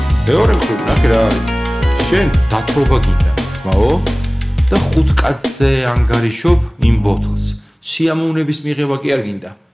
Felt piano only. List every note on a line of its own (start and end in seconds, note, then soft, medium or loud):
0.00 0.43 B3 medium
0.00 0.44 C#4 medium
0.00 0.45 D#4 medium
0.00 0.45 F#4 medium
0.00 0.46 G#4 medium
0.43 0.59 B3 medium
0.43 0.59 C#4 medium
0.43 0.60 D#4 medium
0.43 0.60 F#4 medium
0.43 0.61 G#4 loud
0.60 0.76 B3 medium
0.60 0.77 C#4 medium
0.60 0.77 D#4 medium
0.60 0.77 F#4 medium
0.60 0.78 G#4 loud
0.77 0.93 B3 medium
0.77 0.94 C#4 medium
0.77 0.94 D#4 medium
0.77 0.95 F#4 medium
0.77 0.95 G#4 loud
0.93 1.77 G#3 medium
0.93 1.80 A#3 medium
0.93 1.80 C#4 medium
0.98 1.81 F4 medium
0.98 1.82 G#4 medium
1.79 2.31 A#2 medium
1.79 2.30 G#3 medium
1.79 2.32 C#4 medium
1.84 2.33 F4 medium
1.84 2.34 G#4 medium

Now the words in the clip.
მეორე მხრივ ნახე რა არის. შენ დათრობა გინდა, ძმაო? და ხუთ კაცზე ანგარიშობ იმ ბოთლს. სიამოვნების მიღება კი არ გინდა.